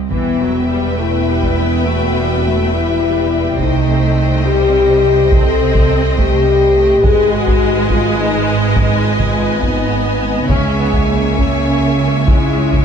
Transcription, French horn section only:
0.11 0.95 B3 medium
1.00 1.85 E4 medium
1.85 2.72 F#4 medium
2.72 3.57 E4 medium
3.60 4.44 D#4 medium
4.45 5.32 G4 medium
5.33 6.18 A4 medium
6.18 7.02 G4 medium
7.04 7.33 G#4 medium
7.32 7.89 F#4 medium
7.89 8.17 F4 medium
8.18 8.58 D#4 medium
8.75 9.04 D#4 medium
9.03 9.60 F4 medium
9.62 9.90 D#4 medium
9.92 10.48 D#4 medium
10.49 11.36 G#3 medium
11.37 12.27 C#4 medium
12.27 12.85 E4 medium

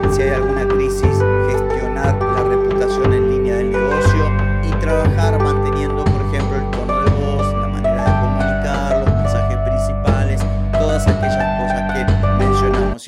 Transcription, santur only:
0.00 1.03 A4 medium
0.05 0.12 G4 soft
0.12 0.18 G4 medium
0.19 0.26 G4 medium
0.27 0.34 G4 medium
0.35 0.42 G4 medium
0.42 0.49 G4 medium
0.49 0.56 G4 medium
0.56 2.21 G4 medium
1.03 1.54 A4 medium
1.20 3.74 B4 medium
1.54 1.70 A4 medium
1.70 4.63 A4 medium
2.21 2.29 G4 medium
2.29 2.37 G4 medium
2.37 2.44 G4 medium
2.45 2.53 G4 soft
2.53 2.60 G4 medium
2.60 2.69 G4 soft
2.69 2.75 G4 medium
2.76 2.82 G4 soft
2.82 2.90 G4 medium
2.90 2.97 G4 medium
2.97 5.39 G4 medium
3.74 3.97 B4 medium
3.91 4.03 C5 loud
3.97 4.10 B4 medium
4.04 4.95 C5 loud
4.89 7.63 B4 medium
5.23 8.15 A4 medium
5.40 8.47 G4 medium
6.89 7.38 D5 medium
7.39 9.24 D5 medium
7.84 8.90 E5 medium
7.99 9.91 A5 medium
8.06 8.47 G5 medium
8.41 10.55 F#5 loud
8.91 10.73 E5 medium
9.25 11.71 D5 medium
10.74 12.94 E5 medium
10.89 11.29 F#5 medium
11.23 11.69 G5 loud
11.40 12.94 A5 loud
11.70 11.95 G5 medium
11.89 12.45 F#5 medium
12.23 12.94 D5 medium
12.39 12.47 G4 medium
12.47 12.54 G4 medium
12.54 12.62 G4 medium
12.62 12.70 G4 medium
12.71 12.77 G4 medium
12.78 12.85 G4 soft
12.86 12.94 G4 medium

